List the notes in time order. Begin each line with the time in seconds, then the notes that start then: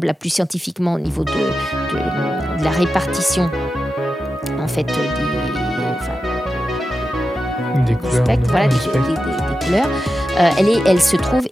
1.04 C#2
1.27 C#4 E4 G#4 C#5 D#5
1.49 C#2
1.72 C#2 C#4 E4 G#4 C#5
1.94 C#2 F#5
2.17 C#3 C#4 E4 G#4 C#5
2.39 C#2 E5
2.62 C#2 C#4 E4 G#4 D#5
2.84 C#2 C#5
3.07 C#4 E4 G#4 C#5
3.30 C#2
3.52 C#2 C#4 E4 G#4 B4 C#5
3.75 C#2 C#5
3.97 C#3 C#4 E4 G#4 C#5 D#5
4.20 C#2
4.42 C#2 C#4 E4 G#4 C#5
4.65 B1
4.88 B3 D#4 F#4 B4 D#5
5.10 B1
5.33 B1 B3 D#4 F#4 B4
5.55 B1 F#5
5.78 B2 B3 D#4 F#4 B4
6.00 B1 E5
6.23 B1 B3 D#4 F#4 B4 D#5
6.45 B1 C#5
6.68 B3 D#4 F#4 B4 D#5
6.80 E5
6.91 B1 D#5
7.13 B1 B3 D#4 F#4 B4 C#5
7.35 B1 F#5
7.58 B2 B3 D#4 F#4 B4
7.81 B1
8.03 B1 B3 D#4 F#4 B4
8.26 C#2, kick, closed hi-hat
8.48 C#4 E4 G#4 C#5 D#5, closed hi-hat
8.71 C#2, snare, closed hi-hat
8.93 C#2 C#4 E4 G#4 C#5, closed hi-hat
9.16 C#2 F#5, closed hi-hat
9.39 C#3 C#4 E4 G#4 C#5, kick, closed hi-hat
9.61 C#2 E5, snare, closed hi-hat
9.84 C#2 C#4 E4 G#4 C#5 D#5, closed hi-hat
10.06 C#2 C#5, kick, closed hi-hat
10.29 C#4 E4 G#4 C#5, closed hi-hat
10.51 C#2, snare, closed hi-hat
10.74 C#2 C#4 E4 G#4 B4 C#5, closed hi-hat
10.96 C#2 C#5, closed hi-hat
11.19 C#3 C#4 E4 G#4 C#5 D#5, kick, closed hi-hat